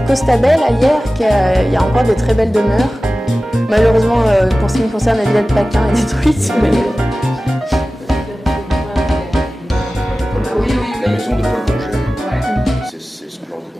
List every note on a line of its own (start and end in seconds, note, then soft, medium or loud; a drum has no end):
0.00 0.12 A#1 medium
0.00 0.31 C4 medium
0.00 0.31 D#4 medium
0.00 0.31 G4 medium
0.00 0.31 G#4 medium
0.08 0.20 G5 medium
0.08 closed hi-hat medium
0.21 0.40 A#1 medium
0.21 0.32 A#5 medium
0.32 0.44 G#5 medium
0.32 closed hi-hat medium
0.45 0.54 F2 medium
0.45 0.57 G5 medium
0.56 0.73 C4 medium
0.56 0.73 D#4 medium
0.56 0.73 G4 medium
0.56 0.74 A#4 medium
0.56 0.70 A#5 loud
0.56 closed hi-hat medium
0.68 0.88 A#1 medium
0.68 0.82 G#5 medium
0.81 1.14 C4 medium
0.81 1.14 D#4 medium
0.81 1.14 G4 medium
0.81 0.96 A#4 medium
0.81 0.96 G5 medium
0.81 snare loud
0.81 closed hi-hat medium
0.93 muted fretless electric bass stroke soft
0.98 1.08 A#4 medium
1.05 1.15 G#1 medium
1.05 1.19 D#5 medium
1.05 closed hi-hat medium
1.19 1.32 G#5 medium
1.19 snare soft
1.30 1.52 C2 medium
1.30 1.47 C4 medium
1.30 1.47 D#4 medium
1.30 1.48 G4 medium
1.30 1.48 G#4 medium
1.30 1.44 G5 medium
1.30 closed hi-hat medium
1.45 1.52 D#5 medium
1.55 1.77 A#1 medium
1.55 1.72 C4 medium
1.55 1.72 D#4 medium
1.55 1.72 G4 medium
1.55 1.73 G#4 medium
1.55 kick medium
1.55 closed hi-hat medium
1.80 2.09 A#1 medium
1.80 1.89 C4 medium
1.80 1.88 D#4 medium
1.80 1.89 G4 medium
1.80 1.89 A#4 loud
1.80 kick loud
1.80 closed hi-hat medium
1.93 2.33 C4 medium
1.93 2.34 D#4 medium
1.93 2.34 G4 medium
1.93 2.34 G#4 medium
2.05 closed hi-hat medium
2.16 2.36 A#1 medium
2.29 kick medium
2.29 closed hi-hat medium
2.42 2.51 F2 medium
2.54 2.88 C4 medium
2.54 2.87 D#4 medium
2.54 2.88 G4 medium
2.54 2.88 A#4 loud
2.54 closed hi-hat medium
2.66 2.86 A#1 medium
2.78 snare loud
2.78 closed hi-hat medium
2.92 muted fretless electric bass stroke soft
3.03 3.13 G#1 medium
3.03 3.52 C4 medium
3.03 3.52 D#4 loud
3.03 3.52 G4 medium
3.03 3.52 G#4 loud
3.03 closed hi-hat medium
3.27 3.37 A#2 medium
3.27 closed hi-hat medium
3.41 3.53 A#4 medium
3.41 muted fretless electric bass stroke soft
3.53 3.63 A#2 medium
3.53 3.66 C5 medium
3.53 closed hi-hat medium
3.69 3.79 D5 medium
3.76 4.06 A#1 medium
3.76 4.25 C4 medium
3.76 4.25 D#4 medium
3.76 4.26 G4 medium
3.76 4.26 A#4 medium
3.76 kick loud
3.76 closed hi-hat medium
3.81 3.92 D#5 medium
3.92 4.03 G#4 medium
4.02 4.15 C5 medium
4.02 closed hi-hat medium
4.14 4.33 A#1 medium
4.14 4.85 D5 medium
4.26 closed hi-hat medium
4.39 4.49 A#1 medium
4.50 4.80 C2 loud
4.50 5.10 A#3 medium
4.50 5.11 D4 medium
4.50 5.11 F4 medium
4.50 5.11 A4 medium
4.50 kick medium
4.50 closed hi-hat medium
4.75 snare loud
4.75 closed hi-hat medium
4.89 muted fretless electric bass stroke soft
4.99 5.11 A#1 medium
4.99 5.13 G5 medium
4.99 closed hi-hat medium
5.13 5.25 F5 medium
5.13 snare soft
5.24 5.35 C3 medium
5.24 5.42 A#3 medium
5.24 5.42 D4 medium
5.24 5.43 F4 medium
5.24 5.42 A4 loud
5.24 5.72 D5 medium
5.24 closed hi-hat medium
5.39 muted fretless electric bass stroke soft
5.49 5.59 C3 medium
5.49 5.67 A#3 medium
5.49 5.67 D4 medium
5.49 5.67 F4 medium
5.49 5.67 A4 medium
5.49 kick medium
5.49 closed hi-hat medium
5.73 6.03 C2 medium
5.73 5.83 A#3 medium
5.73 5.83 D4 medium
5.73 5.83 F4 medium
5.73 5.84 A#4 loud
5.73 kick loud
5.73 closed hi-hat medium
5.88 6.28 A#3 medium
5.88 6.28 D4 medium
5.88 6.28 F4 medium
5.88 6.29 A4 medium
5.98 closed hi-hat medium
6.12 6.31 C2 medium
6.23 kick medium
6.23 closed hi-hat medium
6.36 6.46 G2 medium
6.48 6.82 A#3 loud
6.48 6.82 D4 medium
6.48 6.82 F4 medium
6.48 6.82 A#4 loud
6.48 closed hi-hat medium
6.60 6.80 C2 medium
6.72 6.87 A#5 medium
6.72 snare loud
6.72 closed hi-hat medium
6.85 6.99 D5 medium
6.85 muted fretless electric bass stroke soft
6.97 7.07 A#1 medium
6.97 7.47 A#3 medium
6.97 7.47 D4 medium
6.97 7.47 F4 medium
6.97 7.48 G4 medium
6.97 7.11 F5 loud
6.97 closed hi-hat medium
7.11 7.23 A#5 medium
7.11 snare soft
7.22 7.32 C3 loud
7.22 7.36 A5 medium
7.22 closed hi-hat medium
7.35 7.49 G5 medium
7.35 muted fretless electric bass stroke soft
7.46 7.57 C3 loud
7.46 7.61 F5 medium
7.46 closed hi-hat medium
7.61 7.71 D#5 medium
7.72 7.82 D#2 loud
7.72 7.81 C#4 loud
7.72 7.81 D#4 medium
7.72 7.81 G4 loud
7.72 7.81 D#5 medium
7.72 7.81 G5 medium
7.72 7.81 A#5 medium
7.72 kick loud
7.72 snare loud
8.09 8.19 D#2 loud
8.09 8.17 C#4 loud
8.09 8.17 D#4 loud
8.09 8.17 G4 loud
8.09 8.17 D#5 loud
8.09 8.17 G5 loud
8.09 8.17 A#5 loud
8.09 kick medium
8.09 snare medium
8.46 8.56 D#2 loud
8.46 8.55 C#4 medium
8.46 8.54 D#4 loud
8.46 8.54 G4 loud
8.46 8.55 D#5 loud
8.46 8.54 G5 loud
8.46 8.55 A#5 loud
8.46 kick medium
8.46 snare medium
8.70 8.81 D#2 medium
8.70 8.79 C#4 medium
8.70 8.79 D#4 loud
8.70 8.79 G4 medium
8.70 8.79 D#5 loud
8.70 8.80 G5 loud
8.70 8.80 A#5 loud
8.70 kick loud
8.70 snare medium
8.96 9.05 D#2 medium
8.96 9.05 C#4 loud
8.96 9.04 D#4 loud
8.96 9.04 G4 loud
8.96 9.05 D#5 medium
8.96 9.04 G5 loud
8.96 9.04 A#5 medium
8.96 kick medium
8.96 snare medium
9.09 9.17 D#2 loud
9.09 9.17 C#4 medium
9.09 9.17 D#4 medium
9.09 9.17 G4 medium
9.09 9.17 D#5 loud
9.09 9.17 G5 medium
9.09 9.17 A#5 loud
9.09 kick medium
9.09 snare medium
9.33 9.42 D#2 medium
9.33 9.42 C#4 loud
9.33 9.42 D#4 loud
9.33 9.42 G4 loud
9.33 9.41 D#5 loud
9.33 9.42 G5 medium
9.33 9.42 A#5 medium
9.33 kick medium
9.33 snare medium
9.70 9.80 G#1 medium
9.70 9.86 B3 medium
9.70 9.87 C#4 medium
9.70 9.87 F#4 medium
9.70 9.87 A#4 loud
9.70 kick loud
9.70 crash loud
9.94 10.04 G#1 medium
9.94 10.12 B3 medium
9.94 10.12 C#4 medium
9.94 10.12 F#4 medium
9.94 10.12 A#4 medium
9.94 closed hi-hat medium
10.07 10.16 F#1 medium
10.19 10.85 B3 medium
10.19 10.85 C#4 medium
10.19 10.85 F#4 medium
10.19 10.85 A#4 medium
10.19 kick medium
10.19 closed hi-hat medium
10.32 10.41 G#1 medium
10.44 closed hi-hat medium
10.57 10.66 G#1 medium
10.69 10.79 G#1 medium
10.69 10.82 B5 medium
10.69 snare loud
10.69 closed hi-hat medium
10.82 10.93 A#5 medium
10.91 11.05 G#5 medium
10.91 muted fretless electric bass stroke soft
10.91 closed hi-hat medium
11.06 11.15 G#2 loud
11.06 11.18 F5 medium
11.19 11.31 F#5 medium
11.19 closed hi-hat medium
11.31 11.50 G#1 medium
11.31 11.43 E5 medium
11.43 11.60 B3 medium
11.43 11.60 C#4 medium
11.43 11.60 F#4 medium
11.43 11.60 A#4 medium
11.43 11.55 D#5 loud
11.43 closed hi-hat medium
11.55 11.67 C#5 medium
11.67 11.77 B1 medium
11.67 11.84 C#4 medium
11.67 11.84 D4 medium
11.67 11.85 E4 medium
11.67 11.85 A4 medium
11.67 11.81 D5 medium
11.67 kick loud
11.67 closed hi-hat medium
11.81 11.92 F#4 medium
11.92 12.02 B1 medium
11.92 12.10 C#4 medium
11.92 12.10 D4 medium
11.92 12.10 E4 medium
11.92 12.05 A4 loud
11.92 closed hi-hat medium
12.06 12.15 A1 medium
12.06 12.17 C#5 medium
12.17 12.82 C#4 medium
12.17 12.82 D4 medium
12.17 12.83 E4 medium
12.17 12.83 F#4 medium
12.17 12.31 D5 medium
12.17 muted fretless electric bass stroke soft
12.17 closed hi-hat medium
12.31 12.40 B1 medium
12.31 12.43 E5 medium
12.42 12.55 F#5 loud
12.42 closed hi-hat medium
12.56 12.64 B1 medium
12.56 12.67 D#5 medium
12.66 12.76 B1 medium
12.66 12.80 E5 medium
12.66 snare loud
12.66 closed hi-hat medium
12.81 12.89 F#5 medium